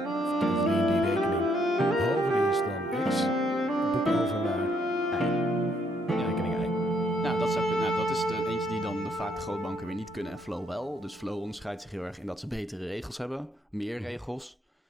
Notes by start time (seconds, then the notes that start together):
0.05 D4
0.41 G2 F3 A#3 D4
0.66 E4
1.04 F4
1.16 G4
1.39 E4
1.54 F4
1.78 C3 F3 A#3 D4 G4
1.91 A#4
2.16 G4
2.30 G4
2.92 C4
3.06 G2 F3 A#3 D4
3.69 D4
4.06 G2 F3 A#3 D4 E4
4.43 F4
4.58 F4
5.20 C3 F3 A#3 D4
6.08 F2 E3 A3 C4 A4